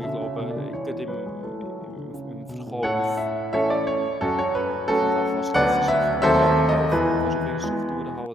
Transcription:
<<
  \new Staff \with { instrumentName = "Grand piano" } { \time 2/4 \key a \major \tempo 4 = 87 << { \tuplet 3/2 { e''4 d''8 } cis''8 b'8 | a'4 r4 | fis''8 e''8 e''16 d''16 cis''8 | a'16 cis''16 b'8 a'4 |
fis''8 e''8 \tuplet 3/2 { e''4 dis''8 } | b'4 r4 | } \\ { fis'4 r4 | e'2 | <a' cis''>8 r8 <a' cis''>16 r8. | <cis' fis'>16 r8. <cis' fis'>4 |
<b' d''>8 r8 <a' bis'>8 r8 | <e' gis'>4 r4 | } >> }
  \new Staff \with { instrumentName = "Grand piano" } { \clef bass \time 2/4 \key a \major d16 cis16 b,16 d16 e8 fis16 gis16 | a16 fis16 e16 d16 cis8 b,16 a,16 | a,4 <e a cis'>4 | fis,4 <fis a>4 |
<d, fis b d'>4 <dis, fis a bis>4 | e,4 <e gis b>4 | }
>>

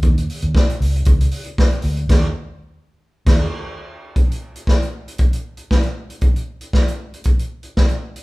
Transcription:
<<
  \new Staff \with { instrumentName = "Fingered electric bass" } { \clef bass \time 4/4 \key des \major \tempo 4 = 116 ees,8 r16 ees,16 r8 des,8 des,8 r4 d,8 | ees,8 r4. r16 ees,8 r4 r16 | r1 | r1 | }
  \new DrumStaff \with { instrumentName = "Drums" } \drummode { \time 4/4 <hh bd>16 hh16 hho16 hh16 <bd sn>16 hh16 hho16 hh16 <hh bd>16 hh16 hho16 hh16 <bd sn>16 hh16 hho16 hh16 | <cymc bd sn>4 r4 r16 <cymc bd sn>8. r4 | <hh bd>16 hh8 hh16 <bd sn>16 hh8 hh16 <hh bd>16 hh8 hh16 <bd sn>16 hh8 hh16 | <hh bd>16 hh8 hh16 <bd sn>16 hh8 hh16 <hh bd>16 hh8 hh16 <bd sn>16 hh8 hh16 | }
>>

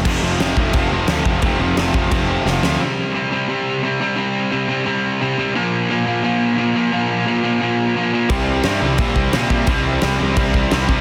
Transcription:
<<
  \new Staff \with { instrumentName = "Overdriven electric guitar" } { \clef bass \time 4/4 \key c \mixolydian \tempo 4 = 174 <f, c f a c'>2 <f, c f a c'>2 | <f, c f a c'>2 <f, c f a c'>2 | r1 | r1 |
r1 | r1 | <c g c' e'>4 <c g c' e'>8 <c g c' e'>8 <c g c' e'>4 <c g c' e'>8 <c g c' e'>8 | <c g c' e'>4 <c g c' e'>8 <c g c' e'>8 <c g c' e'>4 <c g c' e'>8 <c g c' e'>8 | }
  \new Staff \with { instrumentName = "Distorted electric guitar" } { \clef bass \time 4/4 \key c \mixolydian <f, c f>8 <f, c f>8 <f, c f>8 <f, c f>8 <f, c f>8 <f, c f>8 <f, c f>8 <f, c f>8 | <f, c f>8 <f, c f>8 <f, c f>8 <f, c f>8 <f, c f>8 <f, c f>8 <f, c f>8 <f, c f>8 | <c g c'>4 <c g c'>8 <c g c'>8 <c g c'>4 <c g c'>8 <c g c'>8 | <c g c'>4 <c g c'>8 <c g c'>8 <c g c'>4 <c g c'>8 <c g c'>8 |
<bes, f bes>4 <bes, f bes>8 <bes, f bes>8 <bes, f bes>4 <bes, f bes>8 <bes, f bes>8 | <bes, f bes>4 <bes, f bes>8 <bes, f bes>8 <bes, f bes>4 <bes, f bes>8 <bes, f bes>8 | <c g c'>4 <c g c'>8 <c g c'>8 <c g c'>4 <c g c'>8 <c g c'>8 | <c g c'>4 <c g c'>8 <c g c'>8 <c g c'>4 <c g c'>8 <c g c'>8 | }
  \new Staff \with { instrumentName = "Distorted electric guitar" } { \clef bass \time 4/4 \key c \mixolydian <f, c f>8 <f, c f>8 <f, c f>8 <f, c f>8 <f, c f>8 <f, c f>8 <f, c f>8 <f, c f>8 | <f, c f>8 <f, c f>8 <f, c f>8 <f, c f>8 <f, c f>8 <f, c f>8 <f, c f>8 <f, c f>8 | r1 | r1 |
r1 | r1 | <c g c'>4 <c g c'>8 <c g c'>8 <c g c'>4 <c g c'>8 <c g c'>8 | <c g c'>4 <c g c'>8 <c g c'>8 <c g c'>4 <c g c'>8 <c g c'>8 | }
  \new Staff \with { instrumentName = "Picked electric bass" } { \clef bass \time 4/4 \key c \mixolydian f,,8 f,,8 f,,8 f,,8 f,,8 f,,8 d,8 f,,8 | f,,8 f,,8 f,,8 f,,8 f,,4 f,,8 d,8 | r1 | r1 |
r1 | r1 | c,4 g,8 c,8 bes,8 c,8 bes,8 bes,8 | c,4 c,8 c,8 c,4 c,8 c,8 | }
  \new DrumStaff \with { instrumentName = "Drums" } \drummode { \time 4/4 <cymc bd>4 <cymc sn>8 bd8 <cymc bd>4 <cymc sn>8 bd8 | <cymc bd>4 <cymc sn>8 bd8 <cymc bd>4 sn8 sn8 | r4 r4 r4 r4 | r4 r4 r4 r4 |
r4 r4 r4 r4 | r4 r4 r4 r4 | <cymc bd>4 <cymc sn>4 <cymc bd>8 bd8 <cymc sn>8 bd8 | <cymc bd>4 <cymc sn>4 <cymc bd>8 bd8 <cymc sn>8 bd8 | }
>>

